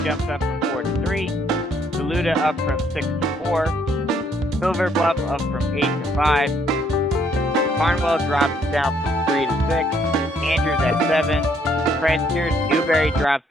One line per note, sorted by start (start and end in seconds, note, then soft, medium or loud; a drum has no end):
0.00 0.14 F#1 medium
0.00 0.14 G3 medium
0.00 0.15 C4 medium
0.00 0.12 E4 medium
0.00 0.15 E4 medium
0.09 snare medium
0.19 0.35 F1 loud
0.19 0.34 F4 medium
0.19 kick medium
0.19 closed hi-hat loud
0.41 0.57 C2 medium
0.41 0.55 C4 medium
0.41 0.86 A4 loud
0.41 kick medium
0.41 closed hi-hat medium
0.62 0.73 C4 medium
0.62 1.03 D4 medium
0.62 0.74 F4 medium
0.62 0.74 A4 medium
0.62 snare medium
0.62 closed hi-hat medium
0.74 muted picked electric bass stroke soft
0.84 1.00 A1 medium
0.84 1.46 F3 medium
0.84 1.47 A3 soft
0.84 1.47 C4 medium
0.84 1.07 G4 medium
0.84 snare soft
0.84 closed hi-hat medium
0.96 kick medium
1.06 1.22 F1 loud
1.06 1.51 A4 medium
1.06 kick medium
1.06 closed hi-hat medium
1.17 closed hi-hat medium
1.27 1.59 A1 medium
1.27 1.42 D4 medium
1.27 closed hi-hat medium
1.49 1.60 C4 medium
1.49 1.64 C4 medium
1.49 1.60 F4 medium
1.49 1.95 F4 medium
1.49 1.61 A4 medium
1.49 snare loud
1.49 closed hi-hat medium
1.71 1.87 D#2 medium
1.71 1.85 D4 medium
1.71 kick medium
1.71 closed hi-hat medium
1.82 closed hi-hat soft
1.92 2.09 D2 loud
1.92 3.00 E3 medium
1.92 3.01 F#3 soft
1.92 3.01 C4 medium
1.92 2.14 F#4 medium
1.92 closed hi-hat medium
2.14 2.30 A1 medium
2.14 2.29 D4 medium
2.14 kick medium
2.14 closed hi-hat medium
2.35 2.46 C4 medium
2.35 2.50 C4 medium
2.35 2.47 F#4 medium
2.35 2.47 A4 medium
2.35 snare loud
2.35 closed hi-hat medium
2.46 muted picked electric bass stroke soft
2.57 2.73 F#1 medium
2.57 2.72 D4 medium
2.57 3.41 C5 loud
2.57 closed hi-hat medium
2.69 kick loud
2.79 2.95 E1 loud
2.79 kick loud
2.79 closed hi-hat medium
2.90 closed hi-hat soft
3.00 3.32 F#1 medium
3.00 3.21 E3 medium
3.00 3.21 F#3 soft
3.00 3.21 C4 medium
3.00 3.15 D4 medium
3.00 closed hi-hat medium
3.22 3.33 C4 medium
3.22 3.37 C4 medium
3.22 3.33 F#4 medium
3.22 3.34 A4 medium
3.22 snare loud
3.22 closed hi-hat medium
3.44 3.60 G#1 medium
3.44 3.58 D4 medium
3.44 3.55 A4 medium
3.44 closed hi-hat medium
3.55 closed hi-hat soft
3.65 3.82 G1 loud
3.65 3.79 G4 medium
3.65 4.28 G4 medium
3.65 kick loud
3.65 closed hi-hat medium
3.87 4.04 D2 medium
3.87 4.17 G3 medium
3.87 4.17 A3 soft
3.87 4.17 A#3 medium
3.87 4.02 C4 medium
3.87 kick medium
3.87 closed hi-hat medium
4.09 4.19 A#3 medium
4.09 4.50 D4 medium
4.09 4.20 D4 medium
4.09 4.20 A4 medium
4.09 snare loud
4.09 closed hi-hat loud
4.20 muted picked electric bass stroke soft
4.32 4.47 A#1 medium
4.32 closed hi-hat medium
4.42 kick loud
4.52 4.69 D2 loud
4.52 4.72 G3 soft
4.52 4.72 A3 soft
4.52 4.73 A#3 medium
4.52 kick loud
4.52 closed hi-hat medium
4.63 closed hi-hat medium
4.74 5.06 G2 medium
4.74 4.88 D4 medium
4.74 closed hi-hat medium
4.86 snare soft
4.95 5.06 A#3 medium
4.95 5.10 C4 medium
4.95 5.06 D4 medium
4.95 5.07 A4 medium
4.95 5.18 C5 medium
4.95 snare loud
4.95 closed hi-hat medium
5.17 5.33 C#2 medium
5.17 5.32 D4 medium
5.17 5.38 A#4 medium
5.17 kick medium
5.17 closed hi-hat medium
5.27 closed hi-hat soft
5.39 5.55 C2 loud
5.39 6.01 F3 medium
5.39 6.01 G3 medium
5.39 6.01 C4 medium
5.39 5.80 C5 medium
5.39 closed hi-hat medium
5.60 5.76 G1 medium
5.60 5.75 D4 medium
5.60 kick medium
5.60 closed hi-hat medium
5.82 5.98 C3 loud
5.82 5.96 C4 medium
5.82 5.92 F4 medium
5.82 5.93 G4 medium
5.82 6.03 A4 medium
5.82 5.93 C5 medium
5.82 snare loud
5.82 closed hi-hat medium
6.04 6.20 G1 medium
6.04 6.18 D4 medium
6.04 6.27 G4 medium
6.04 snare soft
6.04 closed hi-hat medium
6.15 kick medium
6.25 6.33 C2 loud
6.25 6.54 E3 medium
6.25 6.55 G3 soft
6.25 6.55 C4 soft
6.25 6.67 A4 medium
6.25 kick medium
6.25 closed hi-hat medium
6.36 closed hi-hat soft
6.47 6.79 C2 medium
6.47 6.61 D4 medium
6.47 closed hi-hat medium
6.68 6.83 C4 medium
6.68 6.79 E4 medium
6.68 6.79 G4 medium
6.68 6.92 G4 medium
6.68 6.80 C5 medium
6.68 snare loud
6.68 closed hi-hat medium
6.90 7.06 F#1 medium
6.90 7.04 D4 medium
6.90 7.14 G4 medium
6.90 kick medium
6.90 closed hi-hat medium
7.11 7.27 F1 loud
7.11 7.26 F4 medium
7.11 8.81 G4 medium
7.11 8.82 G5 medium
7.11 kick loud
7.11 closed hi-hat medium
7.15 7.36 A4 medium
7.33 7.49 C2 medium
7.33 8.81 G3 medium
7.33 8.81 A3 soft
7.33 7.47 C4 medium
7.33 8.81 F4 medium
7.33 7.56 C5 medium
7.33 kick medium
7.33 closed hi-hat medium
7.54 7.65 C4 medium
7.54 7.95 D4 medium
7.54 7.66 G4 medium
7.54 7.66 A4 loud
7.54 7.96 C5 loud
7.54 snare medium
7.54 closed hi-hat medium
7.66 muted picked electric bass stroke soft
7.77 7.92 A1 medium
7.77 snare soft
7.77 closed hi-hat medium
7.88 kick loud
7.98 8.20 F5 medium
7.98 kick loud
7.98 closed hi-hat medium
8.09 muted picked electric bass stroke soft
8.09 closed hi-hat medium
8.19 8.51 F1 medium
8.19 8.34 D4 medium
8.19 closed hi-hat medium
8.41 8.55 C4 medium
8.41 8.52 C4 medium
8.41 8.52 G4 medium
8.41 8.52 A4 medium
8.41 snare loud
8.41 closed hi-hat loud
8.62 8.78 F1 medium
8.62 8.77 D4 medium
8.62 kick medium
8.62 closed hi-hat medium
8.73 closed hi-hat soft
8.84 9.01 E2 loud
8.84 9.90 A4 medium
8.84 9.04 A5 loud
8.84 9.91 A5 medium
8.84 closed hi-hat medium
9.05 9.21 E2 medium
9.05 9.20 E4 medium
9.05 9.51 G5 medium
9.05 kick medium
9.05 closed hi-hat medium
9.27 9.41 C#4 medium
9.27 9.38 C#4 medium
9.27 9.38 G4 medium
9.27 9.39 A4 medium
9.27 snare medium
9.27 closed hi-hat medium
9.39 muted picked electric bass stroke soft
9.49 9.73 C#2 loud
9.49 10.11 G3 medium
9.49 10.11 C#4 medium
9.49 9.63 E4 medium
9.49 10.12 E4 medium
9.49 9.71 E5 medium
9.49 closed hi-hat medium
9.60 kick loud
9.70 9.93 G5 medium
9.70 kick medium
9.70 closed hi-hat medium
9.92 10.03 A1 loud
9.92 10.06 E4 medium
9.92 10.56 C#5 medium
9.92 10.13 E5 medium
9.92 10.56 C#6 medium
9.92 closed hi-hat medium
10.03 10.27 E2 medium
10.03 snare soft
10.14 10.24 C#4 medium
10.14 10.28 C#4 medium
10.14 10.24 G4 medium
10.14 10.25 A4 medium
10.14 snare loud
10.14 closed hi-hat medium
10.36 10.51 D#2 medium
10.36 10.50 E4 medium
10.36 open hi-hat medium
10.46 closed hi-hat medium
10.57 10.73 D2 loud
10.57 10.71 D4 medium
10.57 11.41 D5 medium
10.57 10.71 G5 loud
10.57 11.41 D6 medium
10.57 kick loud
10.57 closed hi-hat loud
10.72 10.79 G5 medium
10.79 10.94 A1 loud
10.79 11.41 E3 medium
10.79 11.40 F3 medium
10.79 10.93 C4 medium
10.79 11.41 D4 medium
10.79 11.24 F5 medium
10.79 kick medium
10.79 closed hi-hat medium
11.00 11.41 D4 medium
11.00 11.10 F4 medium
11.00 11.11 A4 medium
11.00 11.11 E5 medium
11.00 snare loud
11.00 closed hi-hat medium
11.12 muted picked electric bass stroke soft
11.22 11.38 F1 medium
11.22 11.44 E5 medium
11.22 closed hi-hat medium
11.33 kick loud
11.43 12.28 A4 medium
11.43 11.54 D5 medium
11.43 12.28 A5 medium
11.43 kick medium
11.43 closed hi-hat medium
11.54 muted picked electric bass stroke soft
11.54 closed hi-hat soft
11.65 11.96 E1 medium
11.65 11.79 D4 medium
11.65 12.06 F5 loud
11.65 closed hi-hat medium
11.77 snare soft
11.86 12.00 C4 medium
11.86 11.96 F4 medium
11.86 11.97 A4 medium
11.86 11.97 E5 loud
11.86 snare loud
11.86 closed hi-hat medium
12.07 12.23 C#2 medium
12.07 12.22 D4 medium
12.07 12.69 G5 medium
12.07 kick medium
12.07 closed hi-hat medium
12.19 closed hi-hat soft
12.29 12.45 C2 loud
12.29 12.91 G3 medium
12.29 12.91 C4 medium
12.29 12.91 F4 medium
12.29 13.14 C5 medium
12.29 13.14 C6 medium
12.29 closed hi-hat medium
12.50 12.66 G1 medium
12.50 12.65 D4 medium
12.50 kick loud
12.50 closed hi-hat medium
12.71 12.86 C4 medium
12.71 12.82 F4 medium
12.71 12.83 G4 medium
12.71 12.83 C5 loud
12.71 snare loud
12.71 closed hi-hat medium
12.84 muted picked electric bass stroke soft
12.93 13.10 F1 medium
12.93 13.07 C4 medium
12.93 13.03 F5 loud
12.93 snare soft
12.93 closed hi-hat medium
13.05 kick medium
13.15 13.24 C2 loud
13.15 13.24 G3 medium
13.15 13.24 C4 soft
13.15 13.24 E4 medium
13.15 13.24 G4 medium
13.15 13.24 E5 medium
13.15 13.24 G5 medium
13.15 kick medium
13.15 snare medium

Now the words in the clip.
jumps up from 4 to 3. Saluda up from 6 to 4. Silver Bluff up from 8 to 5. Barnwell dropped down from 3 to 6. Andrews at 7. Christchurch, Newberry dropped